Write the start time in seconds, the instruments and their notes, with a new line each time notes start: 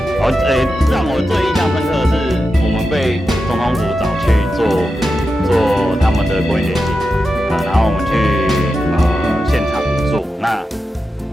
Already playing: trumpet D5
0.07 clean electric guitar F#4, snare, closed hi-hat
0.19 picked electric bass G1
0.31 trumpet E5, closed hi-hat
0.56 picked electric bass G1, clean electric guitar F#4, trumpet C#5, closed hi-hat
0.68 tonewheel organ F#3 B3 E4
0.81 picked electric bass D2, clean electric guitar E4, kick, closed hi-hat
1.06 clean electric guitar D4, closed hi-hat
1.18 picked electric bass F#2, tonewheel organ F#3 B3 E4
1.29 tonewheel organ F#3 B3 E4, clean electric guitar F#4, trumpet B4, closed hi-hat
1.55 picked electric bass F#2, trumpet A4, snare, closed hi-hat
1.80 clean electric guitar D4, closed hi-hat
1.92 picked electric bass A1
2.04 tonewheel organ F#3 B3 E4, clean electric guitar C#4, kick, closed hi-hat
2.29 picked electric bass A#1, clean electric guitar D4, closed hi-hat
2.54 picked electric bass A1, tonewheel organ E3 A3 C#4, clean electric guitar E4, kick, closed hi-hat
2.79 closed hi-hat
2.92 picked electric bass F#2
3.04 clean electric guitar F#4, closed hi-hat
3.28 picked electric bass G1, clean electric guitar G4, trumpet C#5, snare, closed hi-hat
3.53 clean electric guitar F#4, closed hi-hat
3.66 picked electric bass A1
3.78 trumpet E5, closed hi-hat
4.03 picked electric bass A1, clean electric guitar F#4, trumpet C#5, snare, closed hi-hat
4.14 tonewheel organ E3 A3 C#4
4.27 picked electric bass B1, clean electric guitar E4, trumpet B4, kick, closed hi-hat
4.52 clean electric guitar D4, closed hi-hat
4.64 picked electric bass E2, tonewheel organ E3 A3 C#4
4.77 tonewheel organ E3 A3 C#4, clean electric guitar F#4, closed hi-hat
5.02 picked electric bass D2, trumpet A4, snare, closed hi-hat
5.26 clean electric guitar D4, trumpet A4, closed hi-hat
5.39 picked electric bass F#2
5.50 tonewheel organ E3 A3 C#4, clean electric guitar C#4, trumpet B4, closed hi-hat
5.76 picked electric bass B2, clean electric guitar D4, closed hi-hat
6.00 picked electric bass G1, tonewheel organ E3 A3 C#4, clean electric guitar E4, kick, closed hi-hat
6.26 closed hi-hat
6.38 picked electric bass E2
6.51 clean electric guitar F#4, closed hi-hat
6.75 picked electric bass E1, clean electric guitar G4, trumpet B4, snare, closed hi-hat
7.00 clean electric guitar F#4, snare, closed hi-hat
7.12 picked electric bass G1
7.25 trumpet D5, closed hi-hat
7.50 picked electric bass E2, clean electric guitar F#4, trumpet B4, closed hi-hat
7.61 tonewheel organ E3 A3 C#4
7.74 picked electric bass A1, clean electric guitar E4, trumpet C#5, kick, closed hi-hat
7.99 clean electric guitar C#4, closed hi-hat
8.10 picked electric bass C#2, tonewheel organ E3 A3 C#4
8.23 tonewheel organ E3 A3 C#4, clean electric guitar E4, closed hi-hat
8.48 picked electric bass C#2, snare, closed hi-hat
8.74 clean electric guitar D4, trumpet F#4, closed hi-hat
8.86 picked electric bass E2
8.98 tonewheel organ E3 A3 C#4, clean electric guitar C#4, trumpet F#4, kick, closed hi-hat
9.23 picked electric bass A2, clean electric guitar D4, closed hi-hat
9.47 picked electric bass D2, tonewheel organ A3 D4 F#4, clean electric guitar E4, trumpet D5, kick, closed hi-hat
9.73 clean electric guitar F#4, snare, closed hi-hat
9.85 picked electric bass C#2
9.98 clean electric guitar D4, closed hi-hat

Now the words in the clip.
哦，诶，让我最印象深刻的是，我们被总统府找去做做他们的国宴点心。啊，然后我们去呃现场做，那